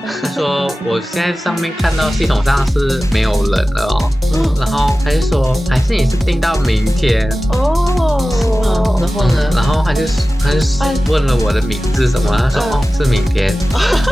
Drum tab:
CC |----------------|x---------------|----------------|----------------|
RD |----------------|----------------|----------------|----------------|
HH |--o---o---o---o-|xxoxxxoxxxoxxxox|xxoxxxoxxxoxxxox|xxoxxxoxxxoxxxox|
TB |----------------|x-x-x-x-x-x-x-x-|x-x-x-x-x-x-x-x-|x-x-x-x-x-x-x-x-|
SD |----------------|-o--o--o---oooo-|----o--o---ooo--|-o--o--o---oooo-|
BD |----------------|o---o---o---o---|o---o---o---o---|o---o---o---o---|

CC |----------------|----------------|----------------|----------------|
RD |----------------|--x---x---x---x-|--x---x---x---x-|--x---x---x---x-|
HH |xxoxxxoxxxoxxxox|xxoxxxoxxxoxxxox|xxoxxxoxxxoxxxox|xxoxxxoxxxoxxxox|
TB |x-x-x-x-x-x-x-x-|x-x-x-x-x-x-x-x-|x-x-x-x-x-x-x-x-|x-x-x-x-x-x-x-x-|
SD |----o--o---ooo--|-o--o--o---oooo-|----o--o---ooo--|-o--o--o---oooo-|
BD |o---o---o---o---|o---o---o---o---|o---o---o---o---|o---o---o---o---|